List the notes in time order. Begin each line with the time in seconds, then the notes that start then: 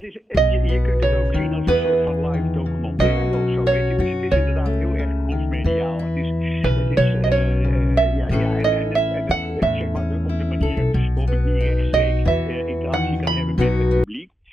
0.35 B1 B2 D#5
0.69 B3
1.02 C#3 C#5
1.34 D#2 D#3
1.67 E2 E3 B3 E4 G#4 B4
2.34 D#3
2.66 C#3
2.99 B1 B2 F#3 C#4 F#4 D#5
3.33 C#4
3.66 F#4 C#5
3.99 F#2 F#4
4.32 C#2 C#3 C#5
4.66 A3
4.99 C#3
5.32 D#3
5.64 E2 E3
5.99 E4
6.64 B1 C#3 B4
6.97 B1 B2 C#5
7.24 D#5
7.32 C#4 C#5
7.64 C#3
7.97 B2 E5
8.29 A1 A2 E3 C#4 E4
8.34 A4
8.64 C#4 D#5
8.95 E4 E5
9.29 E2 A4 F#5
9.62 E2 A2 E5
9.96 C#4
10.29 E4
10.61 C#2 A4
10.77 B1
10.94 B1 B2
11.28 B3
11.60 D#4
11.93 B1 F#4 D#5
12.25 E2 E3 E5
12.92 D#3 F#5
13.25 C#3 B5
13.58 B1 B2 F#3 B3 D#4 F#4
13.91 B3